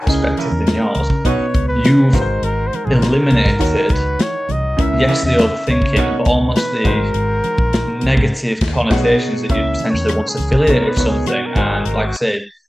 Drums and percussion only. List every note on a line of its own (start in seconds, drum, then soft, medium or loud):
0.07 kick loud
0.07 closed hi-hat medium
0.37 closed hi-hat medium
0.37 muted conga soft
0.37 high conga medium
0.52 high conga medium
0.67 snare loud
0.67 closed hi-hat medium
0.67 muted conga soft
0.95 closed hi-hat medium
0.95 muted conga soft
0.95 high conga medium
1.10 kick medium
1.10 low conga medium
1.25 kick medium
1.25 closed hi-hat loud
1.25 muted conga soft
1.54 kick loud
1.54 closed hi-hat medium
1.54 muted conga soft
1.84 snare loud
1.84 closed hi-hat medium
1.84 muted conga soft
1.84 high conga medium
2.13 kick loud
2.13 closed hi-hat medium
2.13 high conga medium
2.13 low conga medium
2.43 closed hi-hat medium
2.43 muted conga soft
2.73 closed hi-hat medium
2.73 high conga medium
2.87 high conga medium
3.02 snare loud
3.02 closed hi-hat medium
3.02 muted conga soft
3.31 closed hi-hat medium
3.31 high conga medium
3.46 kick loud
3.46 snare soft
3.46 low conga medium
3.61 kick medium
3.61 closed hi-hat loud
3.89 kick medium
3.89 closed hi-hat medium
3.89 muted conga soft
4.19 snare loud
4.19 closed hi-hat medium
4.19 muted conga soft
4.19 high conga medium
4.49 closed hi-hat medium
4.49 muted conga soft
4.49 high conga medium
4.49 low conga medium
4.79 kick loud
4.79 closed hi-hat medium
4.79 muted conga soft
5.09 closed hi-hat medium
5.09 muted conga soft
5.09 high conga medium
5.23 high conga medium
5.37 snare loud
5.37 closed hi-hat medium
5.37 muted conga soft
5.67 closed hi-hat medium
5.67 high conga medium
5.82 kick medium
5.82 low conga medium
5.96 kick medium
5.96 closed hi-hat loud
5.96 muted conga soft
6.25 kick loud
6.25 closed hi-hat medium
6.25 muted conga soft
6.56 snare loud
6.56 closed hi-hat loud
6.56 high conga medium
6.85 kick medium
6.85 closed hi-hat medium
6.85 muted conga soft
6.85 high conga medium
6.85 low conga medium
7.14 closed hi-hat medium
7.14 muted conga soft
7.44 closed hi-hat medium
7.44 muted conga soft
7.44 high conga medium
7.58 kick loud
7.58 high conga medium
7.73 snare loud
7.73 closed hi-hat medium
7.73 muted conga soft
8.01 closed hi-hat medium
8.01 high conga medium
8.17 kick loud
8.17 low conga medium
8.61 kick loud
8.61 snare loud
8.61 crash medium
8.90 kick loud
8.90 snare loud
8.90 crash medium
9.49 kick loud
9.49 closed hi-hat medium
9.49 muted conga soft
9.79 closed hi-hat medium
9.79 muted conga soft
9.79 high conga medium
9.94 high conga medium
10.08 cross-stick loud
10.08 closed hi-hat medium
10.37 closed hi-hat medium
10.37 muted conga soft
10.37 high conga medium
10.52 kick medium
10.52 low conga medium
10.67 kick medium
10.67 closed hi-hat medium
10.67 muted conga soft
10.96 kick medium
10.96 closed hi-hat medium
10.96 muted conga soft
11.26 cross-stick medium
11.26 closed hi-hat medium
11.26 high conga medium
11.55 kick medium
11.55 closed hi-hat medium
11.55 high conga medium
11.55 low conga medium
11.85 closed hi-hat medium